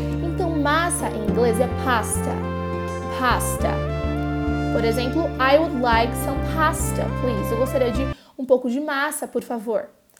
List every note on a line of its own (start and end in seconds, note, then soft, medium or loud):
0.00 1.24 D2 loud
0.00 1.28 D3 medium
0.00 0.94 A#3 medium
0.00 1.33 A#3 medium
0.00 0.10 D4 medium
0.00 0.95 D4 medium
0.00 0.40 F4 medium
0.00 0.95 F4 medium
0.00 3.56 F4 medium
0.00 1.26 A#4 medium
0.00 0.96 D5 medium
0.00 1.26 D5 medium
0.00 1.26 A#5 medium
0.11 0.69 D4 medium
0.41 0.99 F4 medium
0.70 1.34 D4 medium
0.98 1.28 A#3 medium
0.98 1.28 D4 medium
0.98 2.14 F4 medium
0.98 1.26 F4 medium
0.98 1.29 D5 medium
1.27 1.68 F2 loud
1.27 3.60 F3 medium
1.27 3.55 A3 medium
1.27 3.56 F4 medium
1.27 2.15 G4 loud
1.27 3.57 G4 medium
1.27 5.87 A4 medium
1.27 3.57 C5 medium
1.27 3.57 G5 medium
1.57 2.42 C4 medium
1.71 2.11 F2 loud
1.86 4.18 A3 medium
2.14 3.27 F2 loud
2.14 2.72 G4 medium
2.14 2.44 A4 medium
2.42 3.01 C4 medium
2.42 3.00 C5 loud
2.73 2.88 F4 medium
2.88 3.30 G4 medium
3.00 3.66 C4 medium
3.00 3.60 C5 loud
3.30 3.57 C2 medium
3.30 3.66 G4 medium
3.58 4.00 D2 loud
3.58 5.96 D3 medium
3.58 5.87 A3 medium
3.58 5.88 D4 medium
3.58 5.89 F4 medium
3.58 5.88 F4 medium
3.58 3.89 D5 loud
3.58 8.13 D5 medium
3.58 5.89 D5 medium
3.58 5.89 A5 medium
3.87 4.76 D4 medium
3.87 4.18 E5 loud
4.03 4.44 D2 loud
4.16 5.98 A3 medium
4.16 5.62 F5 loud
4.47 5.88 D2 loud
4.47 5.04 F4 medium
4.76 4.91 C4 medium
4.91 5.33 D4 soft
5.05 5.62 F4 medium
5.34 6.21 D4 medium
5.63 5.98 F4 medium
5.91 6.32 C2 loud
5.91 8.13 C3 medium
5.91 8.13 C4 medium
5.91 8.13 E4 medium
5.91 8.13 G4 medium
5.91 6.76 G4 loud
5.91 8.13 C5 medium
5.91 8.13 D5 medium
5.91 8.13 G5 medium
6.21 7.08 D4 medium
6.36 6.76 C2 loud
6.50 8.13 G3 medium
6.79 7.91 C2 loud
6.79 7.36 E4 medium
6.79 7.11 A4 medium
7.08 7.65 D4 medium
7.08 7.69 C5 loud
7.37 7.93 E4 medium
7.65 8.13 D4 medium
7.65 7.98 E5 loud
7.94 8.13 C2 medium
7.94 8.13 E4 medium
7.94 8.13 D5 loud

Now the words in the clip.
Então, massa em inglês é pasta. Pasta. Por exemplo, I would like some pasta, please. Eu gostaria de um pouco de massa, por favor.